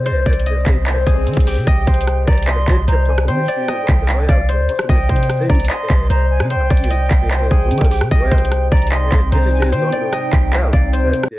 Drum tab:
HH |x-----------x---x---x---x-----------x-----------x-----------x-----------x---x---x---o-----------|x-----------x---x---x---x-----------x--x--x--x--x-----------x-----------x-----------------------|x-----------x-----------x-----------x-----------x-----------x-----------x-----------x-----------|x-----------x---x---x---x-----------x--x--x--x--x-----------x-----------x-----------------------|
CP |------------------------------------x-----------x-----------------------------------------------|------------------------------------------------x-----------x-----------------------------------|------------------------------------x-----------x-----------------------------------------------|------------------------------------------------x-----------x-----------------------------------|
SD |------------------------------------------------------------------------------------------------|------------------------r-----------------------------------------------------------------r-----|------------------------r-----------------------------------------------------------------r-----|------------------------r-----------------------------------------------------------------r-----|
BD |------------o-----------------------o-----------------------o-----------------o-----------------|o-----------o-----------------------o-----------------------o-----------------------------------|------------------------------------o-----------------------o-----------------------------------|o-----------o-----------------------o-----------------------o-----------------------------------|

HH |x-----------x---x---x---x-----------x-----------x-----------x-----------x---x---x---o-----------|x-----------x---x---x---x-----------x--x--x--x--x-----------x-----------x-----------------------|x-----------x-----------x-----------x-----------x-----------x-----------x-----------x-----------|
CP |------------------------------------x-----------x-----------------------------------------------|------------------------------------------------x-----------x-----------------------------------|------------------------------------x-----------x-----------------------------------------------|
SD |------------------------------------------------------------------------------------------r-----|------------------------r-----------------------------------------------------------------r-----|------------------------r-----------------------------------------------------------------r-----|
BD |------------o-----------------------o-----------------------o-----------------o-----------------|o-----------o-----------------------o-----------------------o-----------------------------------|------------------------------------o-----------------------o-----------------------------------|